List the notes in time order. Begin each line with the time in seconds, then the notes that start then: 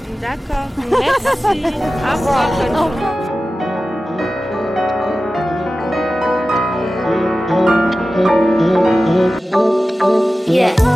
1.81 D#2 F#4 D#5 F#5
1.98 A#2
2.13 A#3
2.28 F#3
2.40 A#2 A#4 F#5 A#5
2.58 A#3
2.73 D#4
2.88 A#3
3.00 F#2 G#4 G#5
3.18 D#3
3.32 A#3
3.48 F#3
3.60 D#3 F#4 D#5 F#5
3.77 A#3
3.91 D#4
4.07 A#3
4.18 B1 D#4 B4 D#5
4.36 F#2
4.50 G#3
4.64 F#3
4.76 F#2 F#4 D#5 F#5
4.93 G#3
5.08 D#4
5.23 G#3
5.35 D#2 F4 F5
5.52 D#3
5.66 B3
5.82 F#3
5.92 D#3 D#4 B4 D#5
6.09 B3
6.21 D#4 B4 B5
6.38 B3
6.49 B1 D#5 B5 D#6
6.66 F#2
6.82 A3
6.97 F#4
7.11 A4
7.26 F#4
7.41 A3
7.54 F#3
7.67 A#1 F5 D6 F6
7.85 F2
7.99 A#3
8.13 D4
8.25 A#4 D5 A#5 D6
8.43 D4
8.58 A#4
8.73 A#3
8.85 B1 A#4 F#5 A#5
9.03 F#2
9.19 B3
9.34 D#4